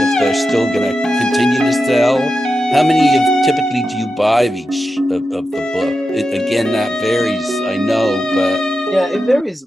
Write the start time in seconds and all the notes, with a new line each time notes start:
Already playing: C#4 G#5
0.21 G#4 E5
0.49 B3
0.77 G#4
1.04 B3 G#5
1.32 G#4 G#5
1.60 C#4 E5
1.88 G#4
2.15 B3 G#5
2.45 F#5
2.71 F#4
3.00 C#4
3.27 F#4
3.84 A#3
4.40 F#4
4.69 C#4
4.97 C#4
5.53 G#4 E5
5.81 C#4 C#5
6.09 F#4 C#5
6.37 B3
6.65 F#4 D#5
7.21 B3
7.49 F#4 D#5
7.76 C#4
8.04 F#4
8.32 C#4
8.87 G#4
9.15 B3